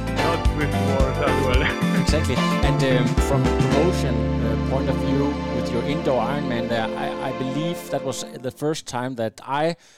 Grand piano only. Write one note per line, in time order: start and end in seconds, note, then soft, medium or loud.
0.00 0.18 C4 loud
0.00 0.18 E4 medium
0.00 0.18 G4 medium
0.00 0.19 B4 loud
0.17 1.10 B3 loud
0.17 1.10 D4 medium
0.17 0.73 F4 medium
0.17 0.73 A4 medium
0.73 0.87 B4 medium
0.73 0.87 F5 medium
0.88 1.00 B4 medium
0.88 0.99 E5 medium
1.00 1.15 A4 medium
1.00 1.14 D5 medium
1.16 1.42 F4 medium
1.16 1.41 B4 medium
1.26 2.19 C4 medium
1.26 2.19 D4 medium
1.26 2.19 G4 medium
1.26 2.19 A4 loud
2.62 3.09 C4 medium
2.62 3.10 E4 medium
2.62 3.10 F4 medium
2.62 3.10 A4 loud
3.16 3.40 B3 medium
3.16 3.41 D4 medium
3.16 3.41 E4 medium
3.16 3.41 G4 loud
3.44 3.68 B3 medium
3.44 3.68 D4 medium
3.44 3.68 E4 medium
3.44 3.68 G4 loud
3.68 8.17 C4 medium
3.68 8.19 E4 medium
3.72 8.21 F4 medium
3.72 8.23 A4 medium